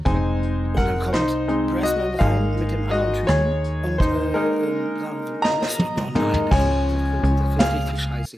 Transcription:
0.05 1.15 F1 medium
0.05 1.09 G#3 soft
0.05 1.09 C4 soft
0.05 1.10 D#4 soft
0.05 0.74 C5 medium
0.05 0.74 G#5 medium
0.05 kick medium
0.05 closed hi-hat medium
0.43 closed hi-hat soft
0.77 1.11 A#4 medium
0.77 1.14 F#5 medium
0.77 kick medium
0.77 closed hi-hat soft
1.13 2.18 C2 medium
1.13 1.47 D#4 medium
1.13 1.87 C5 medium
1.13 cross-stick medium
1.13 closed hi-hat medium
1.48 1.81 G#3 soft
1.48 1.81 C4 soft
1.48 1.81 D#4 soft
1.48 closed hi-hat soft
1.83 2.19 F#4 medium
1.83 2.21 D#5 medium
1.83 closed hi-hat soft
2.19 3.25 G#1 medium
2.19 4.31 G#3 soft
2.19 4.32 A#3 soft
2.19 3.99 D#4 soft
2.19 2.89 G#4 medium
2.19 2.94 F5 medium
2.19 kick medium
2.19 closed hi-hat medium
2.57 closed hi-hat soft
2.91 3.26 F#4 medium
2.91 3.29 D#5 medium
2.91 closed hi-hat soft
3.27 4.33 D#2 medium
3.27 3.97 G#4 medium
3.27 3.96 C#5 medium
3.27 cross-stick loud
3.27 closed hi-hat medium
3.64 closed hi-hat soft
3.98 4.34 D#4 medium
3.98 4.37 C5 medium
3.98 kick medium
3.98 closed hi-hat soft
4.34 5.39 G#3 soft
4.34 5.40 A#3 soft
4.34 5.40 D#4 medium
4.34 5.75 A#4 medium
5.42 6.48 D#5 medium
5.42 6.54 A#5 medium
5.42 snare soft
5.62 snare soft
5.79 high tom medium
5.97 mid tom medium
6.15 6.48 G#3 soft
6.15 6.48 A#3 soft
6.15 6.48 D#4 medium
6.15 mid tom medium
6.34 floor tom medium
6.51 7.19 C#2 loud
6.51 7.55 F3 soft
6.51 7.56 G#3 soft
6.51 7.56 C#4 medium
6.51 7.56 C#5 medium
6.51 7.55 G#5 medium
6.51 kick loud
6.51 crash medium
6.88 closed hi-hat soft
7.23 8.26 C#2 medium
7.23 closed hi-hat soft
7.59 8.26 G#4 medium
7.59 8.26 F5 medium
7.59 snare loud
7.59 closed hi-hat medium
7.95 closed hi-hat soft

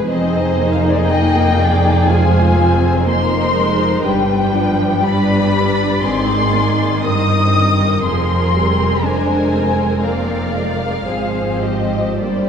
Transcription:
0.08 4.00 F1 medium
0.08 4.00 F2 medium
0.08 0.55 C4 medium
0.08 2.04 D#4 medium
0.08 3.02 G#4 medium
0.08 1.03 C5 soft
0.08 0.70 D#5 medium
0.58 2.07 A#3 medium
0.71 0.80 F5 medium
0.80 0.89 D#5 medium
0.89 0.98 D5 medium
0.98 1.07 D#5 medium
1.06 1.57 D#5 medium
1.06 2.07 G5 medium
1.60 2.08 D5 medium
2.06 2.56 G#3 medium
2.06 3.06 F4 medium
2.06 3.05 C5 soft
2.06 3.06 G#5 medium
2.55 3.05 C4 medium
3.04 3.54 A#3 medium
3.04 4.01 D#4 soft
3.04 4.04 A#4 soft
3.04 4.02 C5 soft
3.04 4.02 C6 medium
3.54 4.03 G#3 medium
4.03 6.00 G1 soft
4.03 5.99 G2 medium
4.03 4.53 G3 medium
4.03 5.03 D4 soft
4.03 5.04 B4 medium
4.03 5.02 G5 medium
4.54 5.04 F3 medium
5.04 6.04 G3 medium
5.04 6.01 D4 medium
5.04 6.02 B4 medium
5.04 7.00 D5 medium
5.04 6.04 B5 medium
6.03 7.04 G#1 medium
6.03 7.04 G#2 medium
6.03 8.05 D#3 medium
6.03 6.52 C4 medium
6.03 7.04 G#4 soft
6.03 7.04 C6 medium
6.53 7.04 A#3 soft
7.02 8.05 G1 soft
7.02 8.05 G2 medium
7.02 8.02 C4 soft
7.02 11.07 A#4 soft
7.02 8.04 D#5 soft
7.02 8.04 D#6 medium
8.03 11.03 F1 soft
8.03 11.03 F2 soft
8.03 8.53 F3 soft
8.03 9.02 C4 soft
8.03 9.03 G#4 soft
8.03 9.02 C6 medium
8.54 9.04 G3 soft
9.03 10.01 G#3 soft
9.03 9.53 D4 soft
9.03 10.04 C5 soft
9.03 10.04 G#5 medium
9.53 11.05 C4 soft
10.03 10.54 A#3 soft
10.03 11.06 D5 soft
10.03 11.62 F5 medium
10.54 11.06 G#3 soft
11.06 12.18 G#1 soft
11.06 12.18 G#2 soft
11.06 12.20 F3 soft
11.06 12.18 C4 soft
11.06 11.61 G#4 soft
11.06 12.18 C5 soft
11.62 12.19 G4 soft
11.62 12.20 D#5 soft
12.19 12.49 G1 soft
12.19 12.49 G2 soft
12.19 12.49 G3 soft
12.19 12.49 A#3 soft
12.19 12.49 G4 soft
12.19 12.49 C5 soft
12.19 12.49 D5 soft

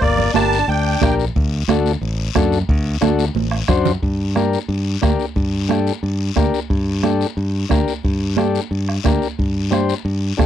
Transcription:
0.01 0.28 G1 loud
0.01 0.32 A#3 medium
0.01 0.32 D5 medium
0.01 bombo low medium
0.01 high conga soft
0.01 long guiro medium
0.18 low conga medium
0.34 0.61 G1 medium
0.34 0.65 D4 medium
0.34 0.58 D4 medium
0.34 0.59 G4 medium
0.34 0.59 A#4 medium
0.34 0.69 A5 loud
0.34 bombo rim medium
0.34 high conga medium
0.34 short guiro medium
0.53 short guiro medium
0.68 0.95 D2 medium
0.68 1.15 D4 medium
0.68 1.15 G5 medium
0.68 high conga soft
0.68 long guiro medium
1.02 1.29 A#1 medium
1.02 1.25 D4 medium
1.02 1.25 G4 medium
1.02 1.25 A#4 medium
1.02 bombo low medium
1.02 bombo rim medium
1.02 high conga medium
1.02 low conga medium
1.02 short guiro medium
1.20 short guiro medium
1.35 1.62 D2 loud
1.35 bombo low medium
1.35 high conga soft
1.35 long guiro medium
1.68 1.95 D2 loud
1.68 1.92 D4 medium
1.68 1.92 F#4 medium
1.68 1.92 A4 medium
1.68 bombo rim medium
1.68 high conga medium
1.68 short guiro medium
1.86 short guiro medium
2.01 2.28 A1 medium
2.01 high conga soft
2.01 long guiro medium
2.35 2.62 F#2 loud
2.35 2.59 D4 medium
2.35 2.58 F#4 medium
2.35 2.59 A4 loud
2.35 bombo low medium
2.35 bombo rim medium
2.35 high conga medium
2.35 short guiro medium
2.52 short guiro medium
2.69 2.95 D2 loud
2.69 bombo low medium
2.69 high conga soft
2.69 long guiro medium
3.01 3.29 D2 loud
3.01 3.25 D4 medium
3.01 3.25 F#4 medium
3.01 3.25 A4 medium
3.01 bombo rim medium
3.01 high conga medium
3.01 short guiro medium
3.19 short guiro medium
3.35 3.62 A1 medium
3.35 high conga medium
3.35 long guiro medium
3.51 bombo rim medium
3.68 3.95 F#2 medium
3.68 3.92 D4 medium
3.68 3.92 F#4 medium
3.68 3.92 C5 loud
3.68 bombo low medium
3.68 bombo rim medium
3.68 low conga medium
3.68 short guiro medium
3.85 low conga loud
3.85 short guiro medium
4.02 4.56 G2 loud
4.02 bombo low medium
4.02 high conga soft
4.02 long guiro medium
4.35 4.59 D4 medium
4.35 4.59 G4 medium
4.35 4.59 A#4 medium
4.35 bombo rim medium
4.35 high conga medium
4.35 short guiro medium
4.53 short guiro medium
4.69 4.96 G2 medium
4.69 high conga soft
4.69 long guiro medium
5.02 5.16 D2 medium
5.02 5.25 D4 medium
5.02 5.26 G4 medium
5.02 5.26 A#4 medium
5.02 bombo low medium
5.02 bombo rim medium
5.02 high conga medium
5.02 short guiro medium
5.20 short guiro medium
5.36 5.90 G2 medium
5.36 bombo low medium
5.36 high conga soft
5.36 long guiro medium
5.68 5.92 D4 medium
5.68 5.93 G4 medium
5.68 5.93 A4 medium
5.68 bombo rim medium
5.68 high conga medium
5.68 short guiro medium
5.87 short guiro medium
6.03 6.30 G2 medium
6.03 high conga soft
6.03 long guiro medium
6.36 6.50 D2 medium
6.36 6.60 D4 medium
6.36 6.60 G4 medium
6.36 6.60 A#4 medium
6.36 bombo low medium
6.36 bombo rim medium
6.36 high conga medium
6.36 short guiro medium
6.54 short guiro medium
6.70 7.24 G2 loud
6.70 bombo low medium
6.70 high conga soft
6.70 long guiro medium
7.03 7.27 D4 medium
7.03 7.27 G4 medium
7.03 7.27 A4 medium
7.03 bombo rim medium
7.03 high conga medium
7.03 short guiro medium
7.21 short guiro medium
7.37 7.64 G2 medium
7.37 high conga soft
7.37 long guiro medium
7.69 7.84 D2 medium
7.69 7.93 D4 medium
7.69 7.94 G4 medium
7.69 7.94 A#4 medium
7.69 bombo low medium
7.69 bombo rim medium
7.69 high conga medium
7.69 short guiro medium
7.88 short guiro medium
8.03 8.58 G2 medium
8.03 bombo low medium
8.03 high conga soft
8.03 long guiro medium
8.37 8.61 D4 medium
8.37 8.61 G4 medium
8.37 8.61 A4 medium
8.37 bombo rim medium
8.37 high conga medium
8.37 short guiro medium
8.55 short guiro medium
8.71 8.98 G2 medium
8.71 high conga soft
8.71 long guiro medium
8.89 bombo rim medium
9.04 9.18 D2 medium
9.04 9.28 D4 medium
9.04 9.28 G4 medium
9.04 9.28 A#4 medium
9.04 bombo low medium
9.04 bombo rim medium
9.04 high conga medium
9.04 short guiro medium
9.22 short guiro medium
9.39 9.92 G2 medium
9.39 bombo low medium
9.39 high conga soft
9.39 long guiro medium
9.71 9.94 D4 medium
9.71 9.95 G4 medium
9.71 9.95 C5 medium
9.71 bombo rim medium
9.71 high conga medium
9.71 short guiro medium
9.89 short guiro medium
10.05 10.32 G2 medium
10.05 high conga soft
10.05 long guiro medium
10.37 10.46 D2 medium
10.37 10.46 D4 medium
10.37 10.46 G4 medium
10.37 10.46 A4 medium
10.37 bombo low medium
10.37 bombo rim medium
10.37 high conga medium
10.37 short guiro medium

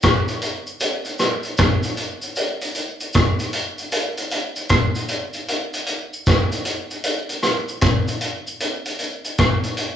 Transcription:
0.02 kick medium
0.02 cross-stick loud
0.02 closed hi-hat medium
0.02 cabasa medium
0.28 closed hi-hat soft
0.28 cabasa soft
0.42 closed hi-hat medium
0.42 cabasa medium
0.67 cabasa medium
0.80 closed hi-hat loud
0.80 cabasa medium
1.05 closed hi-hat soft
1.05 cabasa medium
1.18 cross-stick medium
1.18 closed hi-hat medium
1.18 cabasa soft
1.43 closed hi-hat soft
1.43 cabasa medium
1.57 kick loud
1.57 cross-stick loud
1.57 closed hi-hat medium
1.57 cabasa medium
1.83 closed hi-hat medium
1.83 cabasa medium
1.97 closed hi-hat medium
1.97 cabasa soft
2.22 closed hi-hat soft
2.22 cabasa medium
2.36 closed hi-hat medium
2.36 cabasa medium
2.61 closed hi-hat medium
2.61 cabasa soft
2.75 closed hi-hat medium
2.75 cabasa medium
3.00 closed hi-hat soft
3.00 cabasa medium
3.13 kick loud
3.13 cross-stick loud
3.13 closed hi-hat medium
3.13 cabasa medium
3.39 closed hi-hat medium
3.39 cabasa soft
3.53 closed hi-hat medium
3.53 cabasa medium
3.78 closed hi-hat soft
3.78 cabasa medium
3.91 closed hi-hat loud
3.91 cabasa medium
4.17 closed hi-hat medium
4.17 cabasa soft
4.30 closed hi-hat medium
4.30 cabasa soft
4.56 closed hi-hat soft
4.56 cabasa medium
4.69 kick loud
4.69 cross-stick loud
4.69 closed hi-hat medium
4.69 cabasa medium
4.95 closed hi-hat medium
4.95 cabasa medium
5.08 closed hi-hat medium
5.08 cabasa soft
5.33 closed hi-hat soft
5.33 cabasa medium
5.48 closed hi-hat medium
5.48 cabasa medium
5.73 closed hi-hat medium
5.73 cabasa medium
5.86 closed hi-hat medium
5.86 cabasa medium
6.13 cabasa medium
6.26 kick medium
6.26 cross-stick loud
6.26 closed hi-hat medium
6.26 cabasa medium
6.52 closed hi-hat soft
6.52 cabasa soft
6.65 closed hi-hat medium
6.65 cabasa medium
6.91 closed hi-hat soft
6.91 cabasa medium
7.04 closed hi-hat loud
7.04 cabasa medium
7.29 closed hi-hat soft
7.29 cabasa medium
7.43 cross-stick medium
7.43 closed hi-hat medium
7.43 cabasa soft
7.68 cabasa medium
7.81 kick loud
7.81 cross-stick medium
7.81 closed hi-hat medium
7.81 cabasa medium
8.08 closed hi-hat soft
8.08 cabasa medium
8.21 closed hi-hat medium
8.21 cabasa soft
8.47 cabasa medium
8.60 closed hi-hat medium
8.60 cabasa medium
8.85 closed hi-hat medium
8.85 cabasa soft
8.99 closed hi-hat medium
8.99 cabasa medium
9.24 closed hi-hat soft
9.24 cabasa medium
9.38 kick loud
9.38 cross-stick loud
9.38 closed hi-hat medium
9.38 cabasa medium
9.63 closed hi-hat soft
9.63 cabasa soft
9.77 closed hi-hat medium
9.77 cabasa medium

